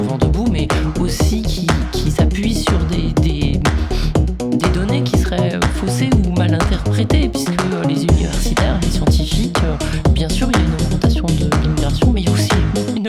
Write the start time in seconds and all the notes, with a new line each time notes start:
0.09 D#3, closed hi-hat
0.22 D#2 D#3, kick, closed hi-hat
0.34 F#3, closed hi-hat
0.46 D#1 A#3, closed hi-hat
0.58 D#4, closed hi-hat
0.71 D#2 F#4, kick, clap, closed hi-hat
0.83 D#3, closed hi-hat
0.95 D#1 F#3, closed hi-hat
1.08 A#3
1.20 D#2 D#4, kick, closed hi-hat
1.32 F#4, closed hi-hat
1.45 D#1 D#3, closed hi-hat
1.57 F#3, closed hi-hat
1.69 D#2 A#3, kick, clap, closed hi-hat
1.82 D#4, closed hi-hat
1.94 D#1 F#4, closed hi-hat
2.06 D#3, closed hi-hat
2.18 D#2 D#3, kick, closed hi-hat
2.31 F#3, closed hi-hat
2.43 D#1 A#3, closed hi-hat
2.56 D#4, closed hi-hat
2.68 D#2 F#4, kick, clap, closed hi-hat
2.80 D#3, closed hi-hat
2.92 D#1 F#3, closed hi-hat
3.05 A#3
3.17 D#2 D#4, kick, closed hi-hat
3.29 F#4, closed hi-hat
3.41 D#1 D#3, closed hi-hat
3.54 F#3, closed hi-hat
3.66 D#2 A#3, kick, clap, closed hi-hat
3.78 D#4, closed hi-hat
3.90 D#1 F#4, closed hi-hat
4.03 D#3, closed hi-hat
4.15 B1 D#3, kick, closed hi-hat
4.28 F#3, closed hi-hat
4.40 B2 B3, closed hi-hat
4.52 D#4, closed hi-hat
4.64 B1 F#4, kick, clap, closed hi-hat
4.76 D#3, closed hi-hat
4.89 B2 F#3, closed hi-hat
5.01 B3
5.13 B1 D#4, kick, closed hi-hat
5.26 F#4, closed hi-hat
5.38 B2 D#3, closed hi-hat
5.51 F#3, closed hi-hat
5.63 B1 B3, kick, clap, closed hi-hat
5.75 D#4, closed hi-hat
5.87 B2 F#4, closed hi-hat
6.00 D#3, closed hi-hat
6.12 G#1 D#3, kick, closed hi-hat
6.24 G#3, closed hi-hat
6.36 G#2 B3, closed hi-hat
6.49 D#4, closed hi-hat
6.61 G#1 G#4, kick, clap, closed hi-hat
6.73 D#3, closed hi-hat
6.85 G#2 G#3, closed hi-hat
6.98 B3
7.10 C#2 C#4, kick, closed hi-hat
7.22 F4, closed hi-hat
7.35 C#3 C#4, closed hi-hat
7.47 F3, clap, closed hi-hat
7.59 C#2 F3, clap, closed hi-hat
7.72 G#4, closed hi-hat
7.84 C#3, closed hi-hat
7.96 G#3, closed hi-hat
8.09 D#2 D#3, kick, closed hi-hat, tambourine, crash
8.21 F3
8.33 D#1 F#3, open hi-hat, tambourine
8.45 A#3, closed hi-hat, tambourine
8.58 D#2 D#4, kick, clap, closed hi-hat, tambourine
8.70 D#3
8.82 D#1 F3, open hi-hat, tambourine
8.94 F#3, closed hi-hat, tambourine
9.07 D#2 A#3, kick, closed hi-hat, tambourine
9.19 D#4
9.31 D#1 D#3, open hi-hat, tambourine
9.44 F3, closed hi-hat, tambourine
9.56 D#2 F#3, kick, clap, closed hi-hat, tambourine
9.68 A#3
9.80 D#1 D#4, open hi-hat, tambourine
9.93 D#3, closed hi-hat, tambourine
10.05 D#2 D#3, kick, closed hi-hat, tambourine
10.17 F3
10.30 D#1 F#3, open hi-hat, tambourine
10.42 A#3, closed hi-hat, tambourine
10.54 D#2 D#4, kick, clap, closed hi-hat, tambourine
10.66 D#3, open hi-hat
10.79 D#1 F3, open hi-hat, tambourine
10.91 F#3, closed hi-hat, tambourine
11.03 D#2 A#3, kick, closed hi-hat, tambourine
11.16 D#4
11.28 D#1 D#3, open hi-hat, tambourine
11.40 F3, closed hi-hat, tambourine
11.53 D#2 F#3, kick, clap, closed hi-hat, tambourine
11.65 A#3
11.77 D#1 D#4, open hi-hat, tambourine
11.89 D#3, closed hi-hat, tambourine
12.02 G#1 D#3, kick, closed hi-hat, tambourine
12.14 G#3
12.26 G#2 B3, open hi-hat, tambourine
12.39 D#4, closed hi-hat, tambourine
12.51 G#1 G#4, kick, clap, closed hi-hat, tambourine
12.63 D#3
12.75 G#2 G#3, open hi-hat, tambourine
12.88 B3, closed hi-hat, tambourine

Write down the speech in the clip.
vent debout, mais aussi qui, qui s'appuie sur des, des, des données qui seraient faussées ou mal interprétées, puisque les universitaires, les scientifiques, euh, bien sûr, il y a une augmentation de l'immigration, mais il y a aussi une,